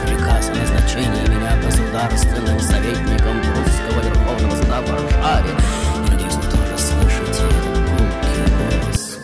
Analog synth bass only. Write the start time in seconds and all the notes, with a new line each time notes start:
0.06 A1
0.19 E2
0.30 A1
0.54 A1
0.67 A1
0.78 A1
1.03 A1
1.15 A1
1.26 A1
1.50 A1
1.63 A1
1.74 A2
1.99 A1
2.11 A1
2.23 E2
2.47 E2
2.59 E2
2.71 A1
2.95 A1
3.07 A1
3.19 D2
3.43 D2
3.55 D2
3.67 D2
3.91 D2
4.03 A1
4.15 D2
4.38 D2
4.51 D2
4.62 D2
4.87 D2
4.99 D2
5.10 D2
5.34 D2
5.47 D2
5.59 D1
5.82 D2
5.95 D2
6.07 D2
6.30 D2
6.43 D1
6.54 D2
6.79 D2
6.91 D2
7.02 A1
7.27 A1
7.39 A1
7.51 A1
7.74 A1
7.87 E2
7.99 A1
8.23 A1
8.35 A1
8.47 A1
8.71 A1
8.83 A1